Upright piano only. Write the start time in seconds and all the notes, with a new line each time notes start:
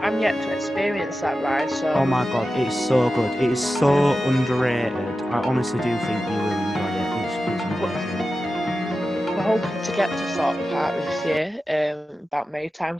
Already playing: G#3 C#4 D#4 G#4
0.03 G#3
0.27 C#4
0.51 D#4
0.75 G#4
0.99 C#4
1.23 G#4
1.47 D#4
1.71 C#4
1.96 F#3
2.19 G#3
2.44 B3
2.67 D#4
2.91 G#3
3.15 D#4
3.39 B3
3.63 G#3
3.87 F#3
4.11 G#3
4.35 B3
4.59 D#4
4.83 G#3
5.07 D#4
5.31 B3
5.55 G#3
5.79 F3
6.03 F#3
6.27 A#3
6.51 D#4
6.75 F#3
6.99 D#4
7.23 A#3
7.47 F#3
7.71 F3
7.95 F#3
8.19 A#3
8.44 D#4
8.67 F#3
8.91 D#4
9.16 A#3
9.40 F#3
9.64 F3
9.88 A#3
10.12 C#4
10.36 F4
10.60 A#3
10.84 F4
11.08 C#4
11.32 A#3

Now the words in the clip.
I'm yet to experience that ride, so Oh my god, it's so good. It is so underrated. I honestly do think you will enjoy it. It's it's amazing. we're hoping to get to Thorpe Park this year, um, about May time.